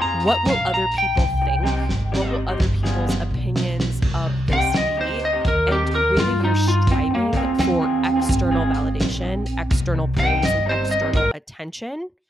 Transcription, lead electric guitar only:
0.02 0.23 A#5 medium
0.28 0.48 A#5 medium
0.50 0.71 F5 medium
0.74 0.95 A#5 medium
0.98 2.34 G5 medium
4.53 4.74 G5 medium
4.77 4.98 D#5 medium
5.01 5.22 C5 medium
5.25 5.46 D#5 medium
5.48 5.69 A#4 medium
5.72 5.93 G4 medium
5.95 6.17 A#4 medium
6.20 6.41 F4 medium
6.44 6.65 D#4 medium
6.68 6.89 F4 medium
6.91 7.12 C4 medium
7.15 7.36 A#3 medium
7.37 7.59 C4 medium
7.60 9.69 C4 loud
10.20 10.43 G5 medium
10.45 10.67 D#5 medium
10.69 10.91 C5 medium
10.91 11.14 D#5 medium
11.17 11.31 A#4 medium

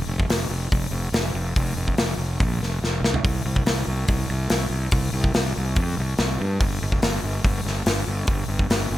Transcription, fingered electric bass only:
0.07 0.26 F1 medium
0.29 0.47 F1 medium
0.49 0.68 F1 medium
0.73 0.90 F1 medium
0.91 1.09 F1 medium
1.12 1.31 F1 medium
1.34 1.52 F1 medium
1.57 1.74 F1 medium
1.76 1.94 F1 medium
1.98 2.16 F1 medium
2.17 2.36 F1 medium
2.40 2.58 A#1 medium
2.61 2.79 F1 medium
2.82 3.00 F1 medium
3.02 3.20 C2 medium
3.24 3.42 C2 loud
3.45 3.63 C2 medium
3.66 3.84 C2 medium
3.87 4.05 C2 medium
4.08 4.26 C2 medium
4.29 4.47 C2 medium
4.51 4.68 C2 medium
4.70 4.88 C2 medium
4.92 5.10 C2 loud
5.13 5.31 C2 medium
5.36 5.53 C2 medium
5.57 5.74 C2 medium
5.77 5.94 F2 medium
5.97 6.15 C2 medium
6.18 6.36 C2 medium
6.41 6.58 G2 loud
6.60 6.78 G1 medium
6.82 6.99 G1 loud
7.02 7.20 G1 medium
7.24 7.41 G1 medium
7.45 7.62 G1 medium
7.65 7.82 G1 medium
7.86 8.04 G1 medium
8.07 8.25 G1 medium
8.28 8.45 G1 medium
8.48 8.66 G1 medium
8.70 8.88 G1 medium
8.90 8.97 G1 medium

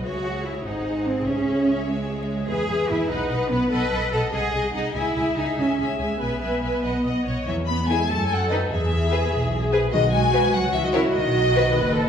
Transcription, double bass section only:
0.05 0.65 C#2 soft
0.66 1.26 G#1 medium
1.27 2.49 C#2 medium
2.48 2.56 E2 medium
2.68 2.76 E2 medium
2.89 2.97 E2 medium
3.10 3.18 B1 medium
3.30 3.38 B1 medium
3.50 3.58 B1 medium
3.71 3.79 B1 medium
3.92 4.00 B1 medium
4.12 4.20 B1 medium
4.32 4.40 C2 medium
4.53 4.61 C2 medium
4.73 4.81 C2 medium
4.95 5.03 C#2 medium
5.16 5.24 C#2 medium
5.36 5.44 C#2 soft
5.57 5.65 C#2 medium
5.79 5.87 C#2 soft
5.99 6.07 C#2 soft
6.21 6.29 B1 soft
6.42 6.50 B1 soft
6.62 6.70 B1 soft
6.84 6.92 B1 soft
7.04 7.12 B1 soft
7.26 7.34 B1 soft
7.47 7.99 E2 medium
8.09 8.60 F#2 medium
8.70 9.21 E2 medium
9.31 9.82 B1 medium
9.93 10.44 B1 medium
10.54 11.04 C#2 medium
11.15 11.65 B1 medium
11.75 12.09 F#1 medium

